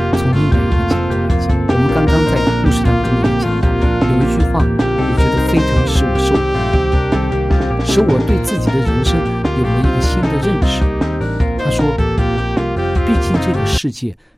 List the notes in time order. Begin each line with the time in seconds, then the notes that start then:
Already playing: A#3 C4 F4 G4 A#4
0.12 F1 F3 A#3 C4 F4 G4, snare, closed hi-hat
0.32 G1 A3 A#3 C4 F4, open hi-hat
0.51 F1 F3 A#3 C4 F4 G4, kick, closed hi-hat
0.71 F1 A3 A#3 C4 F4, kick, closed hi-hat
0.91 F1 F3 A#3 C4 F4 A4, snare, closed hi-hat
1.10 F1 A#3 G4, closed hi-hat
1.29 F1 F3 A#3 C4 F4, kick, closed hi-hat
1.49 G1 A#3 C4 F4 A4, kick, closed hi-hat
1.68 F1 F3 A#3 C4 F4 G4, snare, closed hi-hat
1.86 A#1 A#3 C4 D4 F4 A#4, closed hi-hat
1.91 A#3
2.07 A#2 D3 A#3 C4 D4 F4 A#4, kick, closed hi-hat
2.26 A#1 C4 D#4 F4 C5, closed hi-hat
2.30 A#3
2.36 A#4
2.46 A#1 A#2 D3 A#3 C4 D4 F4 A#4, snare, closed hi-hat
2.65 A#1 A#3 G4, kick, closed hi-hat
2.84 A#1 D3 A#3 C4 F4, kick, closed hi-hat
3.04 A#1 A#3 C4 F4 G4, closed hi-hat
3.24 A#1 A#2 D3 A#3 C4 F4 G4, snare, closed hi-hat
3.42 A1 A3 F4, open hi-hat
3.61 A#1 A#2 D3 A#3 C4 F4 G4, kick, closed hi-hat
3.81 A#1 A#3 C4 D4 F4 A#4, kick, closed hi-hat
4.01 A#1 A#2 D3 A#3 C4 F4 A4, snare, closed hi-hat
4.20 A#1 A#3 G4, closed hi-hat
4.39 A#1 D3 A#3 C4 F4, kick, closed hi-hat
4.58 A1 A#3 C4 F4 G4, kick, closed hi-hat
4.79 A#1 A#2 D3 A#3 C4 F4 G4, snare, closed hi-hat
4.98 C2 G3 C4 D#4 G4 A4, open hi-hat
5.17 C3 D#3 G3 C4 D#4 G4 A#4, kick, closed hi-hat
5.37 C2 G3 C4 D#4 G4 C5, closed hi-hat
5.48 A#4
5.57 C2 C3 D#3 G3 C4 D#4 G4 A#4 C5, snare, closed hi-hat
5.76 C2 A#3 G4, kick, closed hi-hat
5.88 A4
5.95 C2 D#3 G3 C4 F4 G4, kick, closed hi-hat
6.15 C2 G3 A#3 C4 G4, closed hi-hat
6.34 C2 C3 D#3 G3 C4 G4, snare, closed hi-hat
6.54 A#1 G3 A3 C4 F4 G4, open hi-hat
6.73 C2 C3 D#3 G3 C4 G4, kick, closed hi-hat
6.92 C2 G3 C4 D4 G4 A#4, kick, closed hi-hat
7.12 C2 C3 D#3 G3 C4 G4 A4, snare, closed hi-hat
7.31 C2 A#3 G4, closed hi-hat
7.50 C2 D#3 G3 C4 F4 G4, kick, snare
7.60 snare
7.69 A#1 G3 A#3 C4 G4
7.79 snare
7.89 C2 C3 D#3 G3 C4 D#4 G4, snare
8.08 A1 G3 C4 D4 G4 A#4, snare
8.19 snare
8.27 A#1 A#2 F3 A#3 C4 F4 A#4, kick, crash
8.47 A#3 C4 D#4 F4 C5, closed hi-hat
8.58 A#1
8.66 A#1 F4 A#4, snare, closed hi-hat
8.85 A1 A#3 C4 F4 G4 A4, kick, closed hi-hat
9.05 A#1 A#2 F3 A#3 C4 F4 G4, kick, closed hi-hat
9.25 A#1 A#3 C4 F4 G4, closed hi-hat
9.43 D2 F3 A#3 C4 F4 G4, snare, closed hi-hat
9.63 A#1 A3 A#3 C4 F4 G4, open hi-hat
9.82 C2 C3 G3 C4 D#4 F4 G4, kick, closed hi-hat
10.02 G3 C4 D4 D#4 A#4, kick, closed hi-hat
10.12 C2
10.22 C2 C4 D#4 A4, snare, closed hi-hat
10.41 A#1 G3 A#3 C4 D#4 G4, closed hi-hat
10.61 C2 C3 G3 C4 D#4 F4, kick, closed hi-hat
10.81 C2 G3 A#3 C4 D#4 G4, kick, closed hi-hat
11.00 D#2 C3 C4 D#4 G4, snare, closed hi-hat
11.20 A1 G3 C4 D4 D#4 A#4, open hi-hat
11.40 A#1 A#2 F3 A#3 C4 F4 A#4, kick, closed hi-hat
11.59 A#3 C4 D#4 F4 C5, closed hi-hat
11.69 A#1
11.79 A#1 F4 A#4, snare, closed hi-hat
11.98 A1 A#3 G4 A4, kick, closed hi-hat
12.18 A#1 A#2 F3 A#3 C4 F4 G4, kick, closed hi-hat
12.37 A#1 A#3 C4 F4 G4, closed hi-hat
12.56 C2 F3 A#3 C4 F4 G4, snare, closed hi-hat
12.76 F1 F3 G3 C4 F4 G4, open hi-hat
12.95 C4 F4 G4, kick, closed hi-hat
13.14 G3 A#3 C4 F4 G4, kick, closed hi-hat
13.25 F1
13.34 F1 C4 D#4 F4, snare, closed hi-hat
13.53 G1 A3 F4 G4, closed hi-hat
13.72 F1 F3 G3 C4 F4 G4, kick, closed hi-hat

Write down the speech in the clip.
从另外一个角度来讲我们刚刚在故事当中也讲到有一句话我觉得非常使我受鼓舞使我对自己的人生有了一个新的认识。他说：“毕竟这个世界